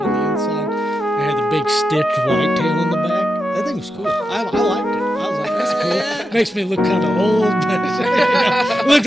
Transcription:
X:1
M:7/8
L:1/16
Q:1/4=94
K:Ebm
V:1 name="Trumpet"
G2 E2 B2 A4 A2 e2 | d2 B2 e e2 d2 z2 e B2 | A2 B c d2 e4 z4 | B4 G4 c4 d2 |]
V:2 name="Grand piano"
[A,CEA]12- [A,CEA]2 | [G,B,EG]12- [G,B,EG]2 | [A,CEA]12- [A,CEA]2 | [B,,G,EG]12- [B,,G,EG]2 |]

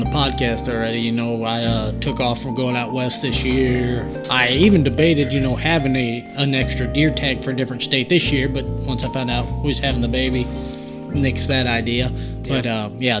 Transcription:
X:1
M:4/4
L:1/16
Q:"Swing 16ths" 1/4=73
K:Cdor
V:1 name="Celesta"
z8 z2 b2 a b a f- | f z12 z3 | z8 z3 a b f3 | z16 |]
V:2 name="Soft synth lead"
g6 z8 z2 | z4 c4 e4 f4 | e6 z8 z2 | z16 |]
V:3 name="Synth keys"
[E,B,CDG] z [E,B,CDB] [E,B,CDG]4- [E,B,CDG] [F,A,B,CD]6 z2 | [E,B,CDG] z [E,B,CDG] [D,E,B,CDB]3 [F,A,CEFG]6 z4 | [E,B,CDG] z [E,B,CDA] [D,E,B,C^FG]4- [D,E,B,CFG] [=F,B,CDA]6 z2 | [E,B,CDG] z [E,B,CDB] [E,B,CDG]3 [F,A,CEG]6 z4 |]
V:4 name="Fingered electric bass" clef=bass
C,,4 z4 B,,,4 z4 | C,,4 z2 F,,,4 A,,,3 z3 | C,,4 z4 B,,,2 A,,,2 z B,,, =B,,,2 | C,,4 z2 F,,,4 A,,,3 z3 |]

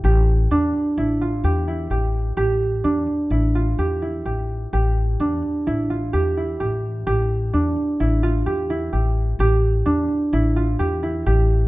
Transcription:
X:1
M:5/4
L:1/8
Q:1/4=128
K:C
V:1 name="Harp"
G2 D2 E F G E G2 | G2 D2 E F G E G2 | G2 D2 E F G E G2 | G2 D2 E F G E G2 |
G2 D2 E F G E G2 |]
V:2 name="Upright bass" clef=bass
A,,,2 E,, z A,,,2 E,,2 A,,,2 | A,,,2 E,, z A,,,2 E,,2 A,,,2 | A,,,2 E,, z A,,,2 E,,2 A,,,2 | A,,,2 E,, z A,,,2 E,,2 A,,,2 |
A,,,2 E,, z A,,,2 E,,2 A,,,2 |]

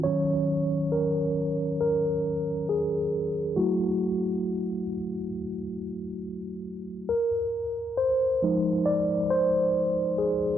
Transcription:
X:1
M:4/4
L:1/8
Q:"Swing 16ths" 1/4=68
K:Ebdor
V:1 name="Tine electric piano"
d2 B2 B2 A2 | G4 z4 | B2 c2 =d c2 A |]
V:2 name="Tine electric piano" clef=bass
[E,G,D]3 z4 z | [G,=A,_F]3 z4 z | z3 [F,A,E]4- [F,A,E] |]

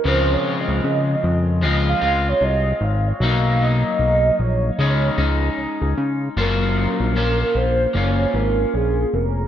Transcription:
X:1
M:4/4
L:1/16
Q:"Swing 16ths" 1/4=76
K:Gblyd
V:1 name="Soft synth lead"
(3c2 d2 e2- e3 z e f2 d e2 f d | f2 e4 d6 z4 | B6 c2 d2 B2 A2 B2 |]
V:2 name="Clean electric guitar"
[D,F,A,CF]8 [F,A,CF]2 [A,CF]6 | [G,B,E]8 [D,A,DE]2 [A,DE]6 | [G,B,DFc]4 [B,DFc]4 [B,DF]8 |]
V:3 name="Analog synth bass" clef=bass
D,,2 z D,, D,2 F,,2 D,,2 D,,2 C,,2 A,,,2 | _C,,4 C,,2 B,,,2 D,,2 D,,2 D,, D,, D,2 | G,,,3 B,,,3 B,,,2 G,,,2 A,,,2 B,,,2 F,,,2 |]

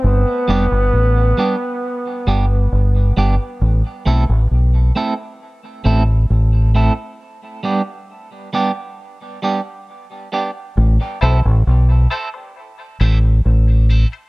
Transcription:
X:1
M:4/4
L:1/16
Q:1/4=67
K:Am
V:1 name="Synth stab"
z16 | z16 | z16 | z2 [EAc] z3 [EAc] [Ac] z2 [EAc] z3 [EAc] [EAc] |]
V:2 name="Clean electric guitar"
z2 [G,B,DG]2 z2 [G,B,DG]2 z2 [G,B,DG]2 z2 [G,B,DG]2 | z2 [A,CEA]2 z2 [A,CEA]2 z2 [A,CEA]2 z2 [A,CEA]2 | z2 [G,B,DG]2 z2 [G,B,DG]2 z2 [G,B,DG]2 z2 [G,B,DG]2 | z2 [A,CEA]2 z2 [A,CEA]2 z2 [A,CEA]2 z2 [A,CEA]2 |]
V:3 name="Trombone"
B,12- B,2 z2 | z16 | z16 | z16 |]
V:4 name="Fingered electric bass" clef=bass
G,,, z F,,, G,,, A,,,2 z4 G,,,2 G,,,2 G,,, z | A,,, z B,,, A,,, B,,,2 z4 A,,,2 A,,,3 z | z16 | A,,, z B,,, A,,, B,,,2 z4 A,,,2 A,,,3 z |]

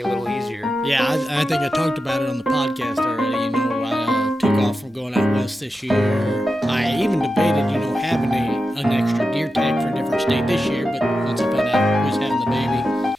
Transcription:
X:1
M:2/4
L:1/16
Q:"Swing 16ths" 1/4=82
K:Ab
V:1 name="Upright piano"
[G,Gg] [A,Aa]2 [B,Bb]2 [Ccc']2 [Ddd'] | [Fff'] [Eee']2 [Ddd']2 [Ccc']2 [Ddd'] | [Eee'] [Ccc'] [Ddd'] [Ccc'] [Ddd'] [Eee'] [Ccc']2 | [A,,DEG]2 z2 [A,,DEG]2 z2 |
[Ace] d c e2 f2 g | [cea] f e g2 g3 | f2 e2 [deg] f2 [GBe]- | [GBe] d2 f [GBe]2 d e |
[ceg] a2 b2 a2 g |]
V:2 name="Upright piano" clef=bass
z8 | z8 | z8 | z8 |
[A,,,A,,]2 [A,CE]2 [E,,,E,,]2 [A,CE]2 | [A,,,A,,]2 [A,CE]2 [E,,,E,,]2 [A,CE]2 | [B,,,B,,]2 [G,DE]2 [E,,E,]2 [G,DE]2 | [E,,,E,,]2 [G,B,E]2 [B,,,B,,]2 [G,B,E]2 |
[A,,,A,,]2 [A,CE]2 [E,,,E,,]2 [A,CE]2 |]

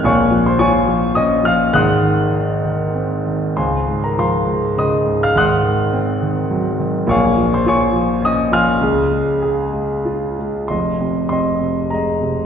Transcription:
X:1
M:3/4
L:1/16
Q:1/4=102
K:Db
V:1 name="Grand piano"
[dfad']3 [cc'] [dad']4 [ee']2 [ff']2 | [gc'e'g']8 z4 | [cfac']3 [Bb] [cfc']4 [ec'e']3 [ff'] | [gc'e'g']8- [gc'e'g']2 z2 |
[dfad']3 [cc'] [dad']4 [ee']2 [fac'f']2- | [fac'f']8- [fac'f']2 z2 | [K:Fm] [ec']4 [ec']4 [eb]4 |]
V:2 name="Grand piano" clef=bass
[B,,,B,,]2 F,2 F2 F,2 D2 F,2 | [A,,,A,,]2 E,2 E2 E,2 C2 E,2 | D,,2 A,,2 F,2 A,,2 D,2 A,,2 | [A,,,A,,]2 E,2 C2 E,2 G,2 E,2 |
[B,,,B,,]2 F,2 F2 F,2 D2 F,2 | [D,,D,]2 A,2 A2 A,2 F2 A,2 | [K:Fm] [F,,,F,,]2 C,2 C2 C,2 A,2 C,2 |]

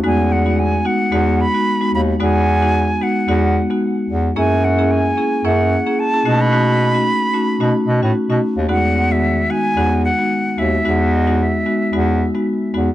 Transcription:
X:1
M:4/4
L:1/16
Q:"Swing 16ths" 1/4=111
K:E
V:1 name="Flute"
g2 f2 g2 f4 b4 b2 | g6 f4 z6 | g2 f2 g4 f4 a3 b- | b12 z4 |
f3 e3 g4 f4 e2- | e2 d2 e6 z6 |]
V:2 name="Marimba"
[G,B,DF]3 [G,B,DF] z2 [G,B,DF]2 [G,B,DF]2 z [G,B,DF] z [G,B,DF] z2 | [G,B,DF]3 [G,B,DF] z2 [G,B,DF]2 [G,B,DF]2 z [G,B,DF] z4 | [^A,CEG]3 [A,CEG] z2 [A,CEG]2 [A,CEG]2 z [A,CEG] z [A,CEG] [=A,CDF]2 | [A,CDF]3 [A,CDF] z2 [A,CDF]2 [A,CDF]2 z [A,CDF] z [A,CDF] z2 |
[G,B,DF]3 [D,G,B,F]3 [G,B,DF]2 [G,B,DF]2 z [G,B,DF] z2 [G,B,DF]2 | [G,B,DF]3 [G,B,DF]3 [G,B,DF]2 [G,B,DF]2 z [G,B,DF] z2 [G,B,DF]2 |]
V:3 name="Bass clarinet" clef=bass
E,,6 z2 E,,3 z3 D,,2 | E,,6 z2 E,,3 z3 E,,2 | F,,6 z2 F,,3 z3 B,,2- | B,,6 z2 B,, z B,, A,, z B,, z D,, |
E,,6 z2 E,,3 z3 D,,2 | E,,6 z2 E,,3 z3 E,,2 |]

